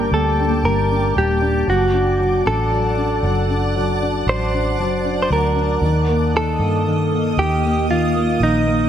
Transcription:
Already playing: felt piano G3 D4, ambient pad A#3 G5 A5 D6
0.11 fingered electric bass D2, felt piano G3, clean electric guitar A4
0.40 felt piano D4
0.63 fingered electric bass G1, felt piano G3, clean electric guitar A#4
0.91 felt piano D4
1.15 fingered electric bass D#1, felt piano G3, clean electric guitar G4
1.42 felt piano D4
1.67 fingered electric bass F#1, felt piano F#3, clean electric guitar F#4, ambient pad D5 F#5 A5
1.93 felt piano D4
2.19 felt piano F#3
2.45 fingered electric bass A1, felt piano D4, clean electric guitar A4
2.71 felt piano F#3
2.97 felt piano D4
3.22 fingered electric bass F#1, felt piano F#3
3.50 felt piano D4
3.75 felt piano F#3
4.02 felt piano D4
4.26 fingered electric bass A1, clean electric guitar C5
4.53 felt piano D4
4.78 fingered electric bass F#1, felt piano F#3
5.04 felt piano D4
5.22 clean electric guitar C5
5.30 fingered electric bass D2, felt piano F#3, clean electric guitar A#4
5.55 felt piano D4
5.81 fingered electric bass D#2, felt piano D#3, ambient pad A#3 D#5 D#6
6.08 felt piano A#3
6.34 felt piano D#3, clean electric guitar A4
6.59 fingered electric bass G2, felt piano A#3
6.87 felt piano D#3
7.11 felt piano A#3
7.37 fingered electric bass D#2, felt piano D#3, clean electric guitar G4
7.64 felt piano A#3
7.90 felt piano D#3, clean electric guitar F4
8.16 felt piano A#3
8.40 fingered electric bass A#1, felt piano D#3, clean electric guitar D#4
8.66 felt piano A#3

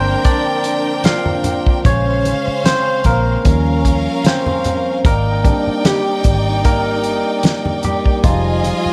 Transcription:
Already playing: fingered electric bass G1, tine electric piano D3 F3 A#3 C4 A#4 C5, violin section D4 A#4 G5
0.24 tine electric piano D4 D5, kick, closed hi-hat, muted conga
0.46 muted conga
0.64 closed hi-hat
1.04 tine electric piano F4 F5, snare, closed hi-hat, high conga
1.26 muted conga, high conga, low conga
1.44 closed hi-hat, low conga
1.67 kick
1.85 fingered electric bass A#1, tine electric piano C#3 G#3 C#4 C5 C#5, violin section C#4 C5 F5, kick, closed hi-hat, muted conga, low conga
2.06 muted conga
2.25 closed hi-hat, high conga
2.47 muted fingered electric bass stroke
2.64 tine electric piano C4 C5, snare, closed hi-hat, high conga
3.04 fingered electric bass A#1, tine electric piano A#3 A#4, kick, closed hi-hat, high conga
3.44 fingered electric bass D#2, tine electric piano F3 G3 C#4, violin section C#4 A#4 F5, kick, closed hi-hat
3.66 muted conga
3.85 kick, closed hi-hat
4.24 tine electric piano C4 C5, snare, closed hi-hat, muted conga, high conga
4.46 muted conga, high conga, low conga
4.64 closed hi-hat, low conga
5.05 fingered electric bass G#1, tine electric piano A#3 A#4, violin section D#4 D5 G5, kick, closed hi-hat, low conga
5.26 muted conga
5.44 tine electric piano G3 A#3 C4 D4, kick, closed hi-hat, high conga
5.67 muted fingered electric bass stroke
5.85 tine electric piano G3 G4, snare, closed hi-hat, muted conga, high conga
6.24 fingered electric bass G#1, kick, closed hi-hat, high conga
6.65 tine electric piano A#3 A#4, kick, closed hi-hat, muted conga
7.04 closed hi-hat
7.43 snare, closed hi-hat, muted conga, high conga
7.66 high conga, low conga
7.83 tine electric piano G3 G4, closed hi-hat, low conga
8.06 kick
8.23 fingered electric bass F1, tine electric piano F3 G3 G#3 D#4 F4, violin section F4 D#5 G#5, kick, closed hi-hat, muted conga, low conga
8.45 muted conga
8.63 closed hi-hat, high conga
8.86 muted fingered electric bass stroke

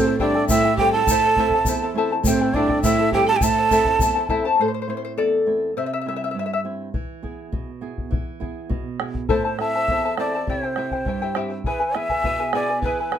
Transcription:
Already playing: nylon-string guitar A2, pan flute C4, quena C5
0.06 charango E4 A4 G5
0.19 nylon-string guitar G3 C4 E4, pan flute D4, charango E4 G4 A4 C5 G5, quena D5, bombo low
0.35 charango E4 A4 G5
0.48 nylon-string guitar A2, pan flute E4, charango E4 A4 C5 G5, quena E5, bombo low, shaker
0.65 charango E4 A4 G5
0.76 nylon-string guitar G3 C4 E4, pan flute G4, quena G5, bombo low
0.80 charango E4 G4 A4 C5 G5
0.92 pan flute A4, charango A4 G5, quena A5
0.96 charango E4
1.07 nylon-string guitar A2, charango E5, bombo low, shaker
1.11 charango E4 A4 C5 A5
1.25 charango E4 C5 A5
1.36 nylon-string guitar A3 C4 E4, charango E4 A4 E5, bombo low
1.40 charango C5 A5
1.50 charango A5, bombo low
1.55 charango E4 C5
1.65 nylon-string guitar E2, charango E4 C5 E5, bombo low, shaker
1.69 charango A5
1.83 charango E4 C5 A5
1.94 nylon-string guitar A3 C4 E4, charango E4 A4 E5 A5
1.98 charango C5
2.12 charango E4 C5 A5
2.23 nylon-string guitar A2, pan flute C4, charango E4 G4 C5 G5, quena C5, bombo low, shaker
2.28 charango A4
2.41 charango E4 A4 G5
2.53 nylon-string guitar G3 C4 E4, pan flute D4, charango E4 G4 A4 C5, quena D5, bombo low
2.57 charango G5
2.69 charango E4 A4 G5, bombo low
2.83 nylon-string guitar A2, pan flute E4, charango E4 A4 C5 G5, quena E5, bombo low, shaker
2.99 charango E4 A4 G5
3.12 nylon-string guitar G3 C4 E4, charango E4 G4 A4 C5 G5, pan flute G4, quena G5, bombo low
3.26 pan flute A4, charango A4 G5, quena A5
3.30 charango E4, pan flute G4
3.36 pan flute A4, quena G5
3.41 nylon-string guitar A2, charango E4 A4 C5 E5 A5, quena A5, bombo low, shaker
3.57 charango E4 C5 A5
3.71 nylon-string guitar A3 C4 E4, charango E4 A4 C5 E5 A5, bombo low, shaker
3.85 charango E4 C5 A5, bombo low
3.99 nylon-string guitar E2, charango E4 C5 E5 A5, bombo low, shaker
4.15 charango E4 C5 A5
4.29 nylon-string guitar A3 C4 E4, charango E4 A4 C5 E5 A5, bombo low
4.45 charango E4 C5 A5
4.59 nylon-string guitar A2, charango A4 C5
4.68 charango C5
4.74 charango C5
4.82 charango C5
4.88 nylon-string guitar A3 C4 E4, charango C5
4.97 charango C5
5.05 charango C5
5.18 nylon-string guitar E2, charango A4 D5
5.46 nylon-string guitar A3 C4 E4
5.77 nylon-string guitar C3, charango C5 E5
5.86 charango E5
5.93 charango E5
6.01 charango E5
6.06 nylon-string guitar G3 C4 E4, charango E5
6.16 charango E5
6.24 charango E5
6.31 nylon-string guitar G2, charango E5
6.39 charango E5
6.46 charango E5
6.53 charango E5
6.64 nylon-string guitar G3 C4 E4
6.94 nylon-string guitar E3, bombo low
7.23 nylon-string guitar B3 E4 G#4, bombo low
7.52 nylon-string guitar B2, bombo low
7.81 nylon-string guitar B3 E4 G#4
7.98 bombo low
8.11 nylon-string guitar E3, bombo low
8.40 nylon-string guitar B3 E4 G#4, bombo low
8.69 nylon-string guitar B2, bombo low
8.99 nylon-string guitar B3 E4 G#4, bombo rim
9.15 bombo low
9.29 nylon-string guitar A2, charango E4 A4 C5 E5 A5, quena C5, bombo low
9.45 charango E4 C5 A5
9.58 nylon-string guitar C4 E4 A4, charango E4 C5 E5 A5, quena E5, bombo rim
9.75 charango E4 C5 A5
9.88 nylon-string guitar E2, charango E4 C5 E5 A5, bombo low
10.05 charango E4 A4 C5 E5 A5
10.17 nylon-string guitar C4 E4 A4, charango E4 A4 C5 E5 A5, quena D5, bombo rim
10.35 charango E4 C5 A5
10.47 nylon-string guitar C3, charango E4 G4 C5 E5 G5, quena C5, bombo low
10.63 charango E4 C5 G5
10.76 nylon-string guitar C4 E4 G4, charango E4 C5 E5 G5, bombo rim
10.91 charango E4 C5 G5, bombo low
11.06 nylon-string guitar G2, charango E4 C5 E5 G5, bombo low
11.22 charango E4 G4 C5 E5 G5
11.35 nylon-string guitar C4 E4 G4, charango E4 G4 C5 E5 G5, bombo rim
11.50 charango E4 C5 G5
11.64 nylon-string guitar E3, charango E4 G#4 B4 E5 G#5, quena B4, bombo low
11.80 charango E4 B4 G#5
11.95 nylon-string guitar B3 E4 G#4, charango E4 B4 E5 G#5, quena E5, bombo rim
12.09 charango E4 B4 G#5, bombo low
12.24 nylon-string guitar B2, charango E4 B4 E5 G#5, bombo low
12.40 charango E4 G#4 B4 E5 G#5
12.53 nylon-string guitar B3 E4 G#4, charango E4 G#4 B4 E5 G#5, quena D5, bombo rim
12.69 charango E4 B4 G#5
12.82 nylon-string guitar E3, charango E4 G#4 B4 E5 G#5, pan flute B4, quena B4, bombo low
13.00 charango E4 B4 G#5
13.12 nylon-string guitar B3 E4 G#4, charango E4 B4 E5 G#5, bombo rim

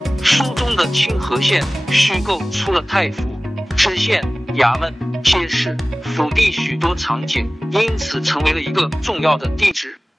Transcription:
Already playing: ambient pad F#4
0.05 fingered electric bass C#2, synth pluck F#3 G#3 B3 C#4 F#4, clean electric guitar C#4, ambient pad C#5 G#5 B5, kick, closed hi-hat, shaker
0.18 muted clean electric guitar stroke, closed hi-hat, shaker
0.31 fingered electric bass C#3, synth pluck F#3 G#3 B3 C#4 D#4, clean electric guitar B3, open hi-hat, shaker
0.45 closed hi-hat, shaker
0.57 fingered electric bass C#2, synth pluck F#3 G#3 B3 C#4 F#4, kick, snare, clap, closed hi-hat, shaker
0.71 closed hi-hat, shaker
0.84 fingered electric bass C#3, synth pluck F#3 G#3 B3 C#4 F#4, clean electric guitar C#4, open hi-hat, shaker
0.97 closed hi-hat, shaker
1.09 fingered electric bass C#2, synth pluck F#3 G#3 B3 C#4 F#4, clean electric guitar B3, kick, closed hi-hat, shaker
1.23 muted clean electric guitar stroke, closed hi-hat, shaker
1.36 fingered electric bass C#3, synth pluck F#3 G#3 B3 C#4 F#4, open hi-hat, shaker
1.49 clean electric guitar C#4, closed hi-hat, shaker
1.62 fingered electric bass C#2, synth pluck F#3 G#3 B3 C#4 F#4, muted clean electric guitar stroke, kick, snare, clap, closed hi-hat, shaker
1.75 clean electric guitar D#4, closed hi-hat, shaker
1.88 fingered electric bass C#3, synth pluck F#3 G#3 B3 C#4 F#4, clean electric guitar B3, open hi-hat, shaker
2.01 closed hi-hat, shaker
2.14 fingered electric bass G#1, clean electric guitar G#3, synth pluck G#3 B3 D#4 F#4, kick, crash
2.27 muted clean electric guitar stroke
2.40 fingered electric bass G#2, synth pluck G#3 B3 D#4 F#4, clean electric guitar B3
2.54 fingered electric bass G#2
2.66 fingered electric bass G#1, synth pluck G#3 B3 D#4 F#4, clean electric guitar C#4, finger snap, kick
2.79 muted clean electric guitar stroke
2.92 fingered electric bass G#2, synth pluck G#3 B3 D#4 F#4
3.05 clean electric guitar C#4
3.18 fingered electric bass G#1, synth pluck G#3 B3 D#4 F#4, clean electric guitar B3, kick
3.44 fingered electric bass G#2, synth pluck G#3 B3 D#4 F4, muted clean electric guitar stroke
3.58 clean electric guitar D#4
3.70 fingered electric bass G#1, synth pluck G#3 B3 D#4 F#4, finger snap, kick
3.84 clean electric guitar C#4
3.97 fingered electric bass G#2, synth pluck G#3 B3 D#4 F#4, muted clean electric guitar stroke
4.10 clean electric guitar C#4
4.22 fingered electric bass B1, synth pluck A#3 B3 D#4 F#4, clean electric guitar B3, kick
4.35 muted clean electric guitar stroke
4.49 fingered electric bass B2, synth pluck A#3 B3 D#4 F4, clean electric guitar C#4
4.62 fingered electric bass B2
4.75 fingered electric bass B1, synth pluck A#3 B3 D#4 F#4, clean electric guitar D#4, finger snap, kick
4.88 muted clean electric guitar stroke
5.01 fingered electric bass B2, synth pluck A#3 B3 D#4 F#4
5.14 clean electric guitar D#4
5.27 fingered electric bass B1, synth pluck A#3 B3 D#4 F#4, clean electric guitar C#4, kick
5.53 fingered electric bass B2, synth pluck A#3 B3 D#4 G#4, muted clean electric guitar stroke
5.66 clean electric guitar D#4
5.79 fingered electric bass B1, synth pluck A#3 B3 D#4 F#4, finger snap, kick
5.92 clean electric guitar C#4
6.05 fingered electric bass B2, synth pluck A#3 B3 D#4 G#4, muted clean electric guitar stroke
6.18 clean electric guitar B3
6.31 fingered electric bass D#2, synth pluck A#3 C#4 D#4 F#4, clean electric guitar D#4, kick
6.44 muted clean electric guitar stroke
6.57 fingered electric bass D#3, synth pluck A#3 C#4 D#4 F#4, clean electric guitar A#3
6.70 fingered electric bass D#3
6.83 fingered electric bass D#2, synth pluck A#3 C#4 D#4 F4, clean electric guitar C#4, finger snap, kick
6.97 muted clean electric guitar stroke
7.10 fingered electric bass D#3, synth pluck A#3 C#4 D#4 F#4
7.23 clean electric guitar C#4
7.36 fingered electric bass D#2, clean electric guitar A#3, synth pluck A#3 C#4 D#4 F#4, kick
7.62 fingered electric bass D#3, synth pluck A#3 C#4 D#4 F#4, muted clean electric guitar stroke
7.75 clean electric guitar D#4
7.88 fingered electric bass D#2, synth pluck A#3 C#4 D#4 F#4, finger snap, kick
8.01 clean electric guitar C#4
8.14 fingered electric bass D#3, synth pluck A#3 C#4 D#4 F#4, muted clean electric guitar stroke
8.27 clean electric guitar C#4
8.40 fingered electric bass D#2, synth pluck A#3 C#4 D#4 F#4, clean electric guitar D#4, kick
8.53 muted clean electric guitar stroke
8.66 fingered electric bass D#3, synth pluck A#3 C#4 D#4 F#4, clean electric guitar C#4
8.79 fingered electric bass D#3
8.92 fingered electric bass D#2, synth pluck A#3 C#4 D#4 F#4, clean electric guitar D#4, finger snap, kick
9.05 muted clean electric guitar stroke
9.18 fingered electric bass D#3, synth pluck A#3 C#4 D#4 G#4
9.32 clean electric guitar D#4
9.44 fingered electric bass D#2, synth pluck A#3 C#4 D#4 F#4, clean electric guitar C#4, kick

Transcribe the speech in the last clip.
书中的清河县虚构出了太府、知县、衙门、街市。府地许多场景，因此成为了一个重要的地址。